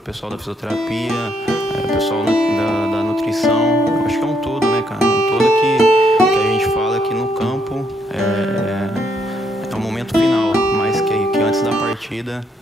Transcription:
0.31 E2
0.70 E4
1.09 G4
1.48 E3 G4
1.89 D4
2.27 E4
2.68 E2
3.43 D4
3.87 E3
4.62 G4
5.01 A2 G4
5.40 A4
5.79 A4
6.20 E3 G4
7.41 A2
8.19 G3
8.58 E3
8.96 C4
9.75 E2
10.14 E4
10.54 G4
10.94 E3
11.34 D4
11.71 G4

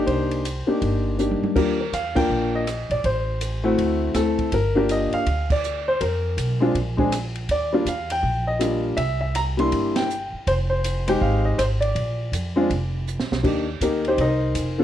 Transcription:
Already playing: A#3 D4 D#4 G4
0.07 C2 C5, kick, ride
0.31 ride
0.45 hi-hat pedal, ride
0.67 A#3 D4 D#4 G4, muted upright bass stroke
0.82 G1, kick, ride
1.18 A#3 D4 D#4 G4, hi-hat pedal
1.31 high tom
1.41 muted upright bass stroke, high tom
1.55 D#2 A#3 D4 F4 G4 A#4, kick, crash
1.80 A#4
1.93 E2 F5, hi-hat pedal, ride
2.15 A#3 D4 F4 A#4 G5, kick, crash
2.29 A#1
2.55 D#5
2.67 cross-stick, hi-hat pedal, ride
2.90 A#1 D5, ride
3.04 A1 C5, kick, ride
3.41 hi-hat pedal, ride
3.64 A3 C4 E4 F#4
3.78 D2, kick, ride
4.14 D2 A3 C4 E4 A4, cross-stick, snare, hi-hat pedal, ride
4.39 kick, ride
4.52 G1 A#4, kick, ride
4.75 A#3 D4 F4 G4 A#4
4.89 D#5, hi-hat pedal, ride
5.12 F5, muted upright bass stroke, ride
5.26 D2, kick, ride
5.50 D5, kick, crash
5.64 hi-hat pedal
5.88 C5
6.01 F2 A#4, kick, ride
6.37 B1, hi-hat pedal, ride
6.60 G#3 C4 D4 F4
6.75 A#1, kick, ride
6.97 G#3 C4 D4 G#4, kick
7.12 cross-stick, hi-hat pedal, ride
7.35 ride
7.49 D#2 D5, kick, ride
7.73 G3 A#3 D4 F4 D5
7.85 E2 F5, hi-hat pedal, ride
8.10 G5, ride
8.23 A#1, kick
8.47 D#5
8.59 G3 A#3 D4 F4, cross-stick, hi-hat pedal, ride
8.97 C2 E5, kick, ride
9.21 E5
9.35 A#5, hi-hat pedal, ride
9.57 G3 A#3 D4 E4 C6, ride
9.72 G1, kick, ride
9.96 G5, snare, ride
10.10 hi-hat pedal
10.33 muted upright bass stroke
10.47 F1 C5, kick, ride
10.70 C5
10.84 hi-hat pedal, ride
11.08 G#3 C4 D#4 G4 G5, ride
11.21 G#1 F5, kick
11.45 D#5
11.58 G#1 C5, cross-stick, hi-hat pedal, ride
11.81 D5, ride
11.95 A#1, kick, ride
12.32 F2, hi-hat pedal, ride
12.56 G#3 C4 D4 F4
12.70 F1, kick, ride
13.07 hi-hat pedal
13.19 A#1, snare
13.32 B1, snare
13.43 D#2 A#3 D4 D#4 G4, kick, crash
13.81 D2 A#3 D#4 G4 A#4, kick, hi-hat pedal, ride
14.05 C5, ride
14.09 C4 D#4 G4
14.18 C2 D#4 A#4 D#5, kick, ride
14.22 C5
14.55 F1, kick, hi-hat pedal, ride
14.78 A#3 D4 F4 A4

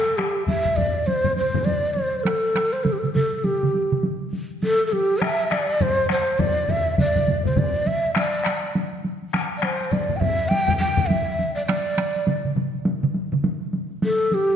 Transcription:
Already playing: A4
0.17 G4, taiko rim, taiko high
0.47 E5, taiko low-mid, taiko high
0.65 taiko low-mid, taiko high
0.76 D5, taiko low-mid, taiko high
0.96 taiko high
1.07 C5, taiko high
1.24 taiko low-mid, taiko high
1.37 C5, taiko high
1.54 taiko low-mid, taiko high
1.65 D5, taiko high
1.84 taiko high
1.94 C5, taiko high
2.14 taiko high
2.20 C5
2.24 A4, taiko rim, taiko high
2.55 taiko rim, taiko high
2.73 C5, taiko high
2.84 A4, taiko mid, taiko high
2.93 G4
2.99 A4
3.03 taiko mid, taiko high
3.14 A4, taiko mid, taiko high
3.33 taiko high
3.38 A4
3.44 G4, taiko high
3.63 taiko mid, taiko high
3.74 taiko high
3.92 taiko mid, taiko high
4.03 taiko high
4.21 taiko high
4.33 taiko high
4.51 taiko high
4.63 A4, taiko high
4.87 A4
4.93 G4, taiko high
5.11 taiko high
5.22 E5, taiko rim, taiko high
5.40 taiko high
5.51 D5, taiko rim, taiko high
5.70 taiko high
5.80 C5, taiko low-mid, taiko high
5.99 taiko high
6.09 C5, taiko rim, taiko high
6.28 taiko high
6.39 D5, taiko low-mid, taiko high
6.58 taiko high
6.69 E5, taiko low-mid, taiko high
6.87 taiko high
6.98 D5, taiko low-mid, taiko mid, taiko high
7.16 taiko low-mid, taiko mid, taiko high
7.27 taiko low-mid, taiko mid, taiko high
7.45 C5, taiko low-mid, taiko mid, taiko high
7.57 D5, taiko low-mid, taiko mid, taiko high
7.74 taiko high
7.86 E5, taiko high
8.05 taiko high
8.15 taiko rim, taiko high
8.17 D5, taiko rim
8.34 taiko high
8.45 taiko rim
8.46 taiko rim, taiko high
8.64 taiko high
8.75 taiko high
8.93 taiko high
9.04 taiko high
9.22 taiko high
9.33 taiko rim, taiko high
9.58 D5
9.62 C5, taiko rim, taiko high
9.81 taiko high
9.91 D5, taiko low-mid, taiko high
10.10 taiko low-mid, taiko high
10.16 E5 G5
10.21 taiko low-mid, taiko high
10.40 taiko high
10.49 G5, taiko high
10.68 taiko low-mid
10.78 G5, taiko high
10.97 taiko low-mid
11.06 E5, taiko high
11.28 taiko high
11.39 taiko high
11.55 D5, taiko high
11.66 D5, taiko rim, taiko high
11.98 taiko rim, taiko high
12.16 taiko high
12.27 taiko mid, taiko high
12.45 taiko mid, taiko high
12.56 taiko mid, taiko high
12.74 taiko high
12.85 taiko high
13.03 taiko mid, taiko high
13.14 taiko high
13.32 taiko mid, taiko high
13.44 taiko high
13.62 taiko high
13.73 taiko high
13.91 taiko high
14.02 A4, taiko high
14.32 G4, taiko high
14.50 taiko high

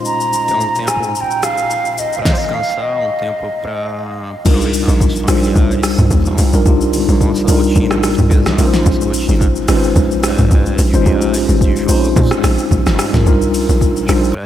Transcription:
Already playing: A#2 G#3 C#4 D#4 F4 C5
0.05 A#5, shaker
0.20 shaker
0.33 shaker
0.48 shaker
0.61 shaker
0.75 shaker
0.88 G#5, cross-stick, shaker
1.03 shaker
1.15 A#5, shaker
1.21 G5
1.31 shaker
1.43 F5, cross-stick, shaker
1.58 shaker
1.71 shaker
1.85 shaker
1.98 D#5, shaker
2.13 F5, shaker
2.21 D#5
2.25 kick, snare
2.33 C5
2.38 D#5
2.54 F5
2.82 D#5
4.45 C2 G3 D4 D#4 F4 A#4, kick, crash, shaker
4.61 shaker
4.74 open hi-hat, shaker
4.88 A#1, shaker
5.01 kick, shaker
5.16 shaker
5.28 A#1 G3 D4 D#4 F4 C5, cross-stick, open hi-hat, shaker
5.43 shaker
5.56 C2, kick, shaker
5.71 shaker
5.83 cross-stick, open hi-hat, shaker
5.98 C2, mid tom, shaker
6.11 D#2, kick, shaker
6.25 shaker
6.38 C2, open hi-hat, shaker
6.53 A#1 G3 D4 D#4 F4 A#4, shaker
6.65 C2 G3 D4 D#4 F4 G4, kick, shaker
6.81 shaker
6.93 open hi-hat, shaker
7.09 A#1, shaker
7.21 kick, shaker
7.36 shaker
7.48 C2 G3 D4 D#4 F4 A#4, open hi-hat, shaker
7.63 shaker
7.76 A#1, kick, shaker
7.91 cross-stick, shaker
8.03 cross-stick, open hi-hat, shaker
8.18 C2, mid tom, shaker
8.31 C2, kick, shaker
8.46 cross-stick, snare, shaker
8.58 A#1 G#3 C#4 D#4 F4 A#4, open hi-hat, shaker
8.66 C5
8.74 snare, shaker
8.86 A#1, kick, shaker
9.01 shaker
9.14 open hi-hat, shaker
9.29 G#1, shaker
9.41 kick, shaker
9.56 shaker
9.68 G#1 G#3 C#4 D#4 F4 B4, cross-stick, open hi-hat, shaker
9.76 C5
9.83 shaker
9.96 A#1, kick, shaker
10.11 shaker
10.23 cross-stick, open hi-hat, shaker
10.38 A#1, mid tom, shaker
10.51 C2, kick, shaker
10.66 shaker
10.79 A#1, open hi-hat, shaker
10.93 G#1 G#3 C#4 D#4 F4 C5, shaker
11.05 A#1 G#3 C#4 D#4 F4 G4, kick, shaker
11.21 shaker
11.34 open hi-hat, shaker
11.49 G#1, shaker
11.61 kick, shaker
11.76 shaker
11.88 A#1 G#3 C4 D#4 F4 C5, open hi-hat, shaker
11.95 C#4
12.04 shaker
12.16 A#2, kick, shaker
12.31 cross-stick, shaker
12.44 A#1, cross-stick, open hi-hat, shaker
12.59 shaker
12.71 A#1, kick, shaker
12.86 G#1, cross-stick, snare, shaker
12.99 cross-stick, open hi-hat, shaker
13.13 A#1 G#3 C#4 D#4 F4 A#4, snare, mid tom, shaker
13.26 C2 G3 D4 D#4 F4 A#4, kick, shaker
13.42 shaker
13.54 open hi-hat, shaker
13.69 A#1, shaker
13.81 kick, shaker
13.96 shaker
14.08 A#1 G3 D4 D#4 F4 C5, cross-stick, open hi-hat, shaker
14.24 shaker

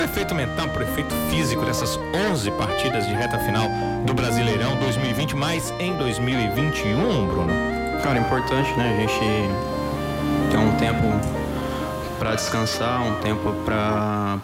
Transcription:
Already playing: D#2 D#3 D#4 F4 G4 F5
0.20 D#4
0.43 D#5
0.65 D#4
0.87 C4
1.10 A#3 D5
1.32 C5
1.56 D#4
1.78 D5
2.01 A#4
2.24 D#4
2.45 F4 C5
2.67 A#1 G#3 A#3 F4 G4 D5
2.91 F5
3.14 F4 G#5
3.37 D4
3.59 G5
3.82 D4
4.05 C4
4.27 A#3 F5
4.51 D5
4.73 D4
4.96 C4
5.20 C5
5.42 D4
5.65 F4 D5
5.86 C2 C3 D#3 G4
6.12 D#5
6.34 F4 F5
6.56 D#4 D#5
6.80 D5
7.02 D#4 C5
7.26 C4
7.47 A#3 D#5
7.70 F5
7.93 D#4
8.15 D4 G5
8.37 G4 A#5
8.59 D#4
8.83 F4 A#4
9.04 D2 D3 G#3 C4 F4 G4 C5
9.28 D5
9.40 C5
9.50 F4
9.72 D4
9.96 D5
10.18 D4
10.40 C4 D#5
10.64 A#3 F5
10.88 C4
11.10 D#4
11.34 D4 A#4
11.57 C5
11.81 D#4
12.05 F4
12.26 F2 F3 D#4 G#4 D5
12.74 C4 G4
12.96 D#4 F4 D#5
13.21 C5
13.43 D#4
13.66 F4
13.89 F4 G#4

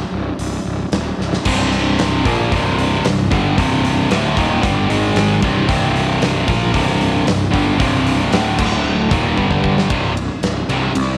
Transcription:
0.12 C1
0.39 C1, open hi-hat
0.66 C1
0.92 D#1, snare, open hi-hat
1.19 C1, snare
1.33 snare
1.45 C1 C2 G2 C3, kick, crash
1.72 open hi-hat
1.99 snare, open hi-hat
2.25 A#1 A#2 F3 A#3, kick, open hi-hat
2.52 C1 C2 G2 C3, kick, open hi-hat
2.79 open hi-hat
3.05 C1 C2 G2, snare, open hi-hat
3.31 G1 G2 D3 G3, kick, open hi-hat
3.57 C1 C2 G2 C3, kick, open hi-hat
3.85 open hi-hat
4.10 D1 D2 A2 D3, snare, open hi-hat
4.37 D#1 D#2 A#2 D#3, kick, open hi-hat
4.62 G1 G2 D3 G3, kick, open hi-hat
4.89 G#1 G#2 D#3 G#3, open hi-hat
5.16 snare, open hi-hat
5.42 C1 C2 G2 C3, kick, open hi-hat
5.68 C1 C2 G2 C3, kick, open hi-hat
5.96 open hi-hat
6.22 snare, open hi-hat
6.47 A#1 A#2 F3 A#3, kick, open hi-hat
6.73 C1 C2 G2 C3, kick, open hi-hat
7.01 open hi-hat
7.26 C1 C2 G2, snare, open hi-hat
7.51 G1 G2 D3 G3, kick, open hi-hat
7.79 C1 C2 G2 C3, kick, open hi-hat
8.06 open hi-hat
8.32 D1 D2 A2 D3, snare, open hi-hat
8.58 D1 D2 A2 D3, kick, crash
9.10 D#1 D#2 A#2 D#3, kick, open hi-hat
9.37 G1 G2 D3 G3, kick
9.51 kick
9.64 kick
9.78 snare
9.89 C1 C2 G2 C3, kick, ride
10.17 ride
10.43 C1, snare, ride
10.69 C2 G2 C3, snare, ride
10.95 C2, ride

